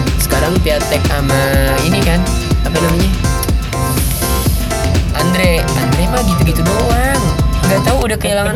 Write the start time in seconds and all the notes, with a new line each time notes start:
Already playing: C3 F4 E6
0.07 kick, snare, closed hi-hat, ride, tambourine
0.21 finger snap, snare, closed hi-hat, tambourine
0.31 C2 F4 G4 A#4 C5, open hi-hat, high conga
0.45 closed hi-hat, tambourine
0.55 F2, kick, closed hi-hat, ride, tambourine
0.70 snare, closed hi-hat, tambourine, high conga
0.80 F4 G4 A4 E5, open hi-hat, ride
0.94 F2, finger snap, snare, closed hi-hat, tambourine
1.04 kick, snare, closed hi-hat, ride, tambourine
1.18 C2, closed hi-hat, tambourine, high conga
1.29 C3 F4 G4 A#4 C5, open hi-hat, ride
1.43 closed hi-hat, tambourine
1.53 kick, closed hi-hat, ride, tambourine, high conga
1.67 F4 G4 A#4 C5, closed hi-hat, ride, tambourine
1.78 C3, snare, open hi-hat, ride
1.91 F4 G4 A#4 E5, closed hi-hat, tambourine, high conga
2.02 kick, snare, closed hi-hat, ride, tambourine
2.16 closed hi-hat, tambourine
2.26 A#1, open hi-hat, ride, high conga
2.40 snare, closed hi-hat, tambourine
2.51 A#1, kick, closed hi-hat, ride
2.64 closed hi-hat, tambourine, high conga
2.75 D4 A4 A#4 C5, snare, open hi-hat, ride
2.89 A#1, finger snap, snare, closed hi-hat, ride, tambourine
3.00 kick, snare, closed hi-hat, ride, tambourine
3.13 F2, snare, closed hi-hat, ride, tambourine, high conga
3.24 C3 F4 G4 A#4 C5, kick, open hi-hat, ride
3.38 closed hi-hat, tambourine
3.48 kick, closed hi-hat, ride, tambourine, reverse cymbal, high conga
3.62 snare, closed hi-hat, tambourine
3.72 C3 F4 G4 A#4 C5, finger snap, open hi-hat, ride
3.86 closed hi-hat, tambourine, high conga
3.97 kick, snare, closed hi-hat, tambourine
4.11 A#1, finger snap, closed hi-hat, tambourine
4.22 C2 F4 G4 A#4 C5, open hi-hat, high conga
4.36 C2, closed hi-hat, tambourine
4.46 F2 E5 E6, kick, closed hi-hat, ride, tambourine
4.60 snare, closed hi-hat, tambourine, high conga
4.70 F4 G4 A4 E5, open hi-hat, ride
4.84 F2, finger snap, snare, closed hi-hat, tambourine
4.95 kick, snare, closed hi-hat, ride
5.08 C2, closed hi-hat, tambourine, high conga
5.19 C3 F4 G4 A#4 C5 C6, open hi-hat, ride
5.33 closed hi-hat, tambourine
5.43 kick, closed hi-hat, ride, tambourine, high conga
5.57 F4 G4 A#4 C5, closed hi-hat, ride, tambourine
5.68 C3, snare, open hi-hat, ride
5.82 F4 G4 A#4 E5, closed hi-hat, tambourine, high conga
5.92 A5, kick, snare, closed hi-hat, ride, tambourine
6.06 closed hi-hat, tambourine
6.17 A#1 D6, open hi-hat, ride, high conga
6.30 D6, snare, closed hi-hat, tambourine
6.41 A#1, kick, closed hi-hat, ride, tambourine
6.55 closed hi-hat, tambourine, high conga
6.66 D4 A4 A#4 C5, open hi-hat, ride
6.79 A#1, finger snap, snare, closed hi-hat, tambourine
6.90 kick, snare, closed hi-hat, ride
7.04 F2, closed hi-hat, tambourine, high conga
7.14 C3 F4 G4 A#4 C5 C6, kick, open hi-hat, ride
7.28 closed hi-hat, tambourine
7.38 kick, closed hi-hat, ride, tambourine, high conga
7.53 snare, closed hi-hat, tambourine
7.63 C3 F4 G4 A#4 C5, open hi-hat, ride
7.77 C6, closed hi-hat, tambourine, high conga
7.87 kick, snare, closed hi-hat, ride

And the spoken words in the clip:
Sekarang Piatek sama ini kan apa namanya? Andre, Andre mah gitu-gitu doang. Gak tahu udah kehilangan.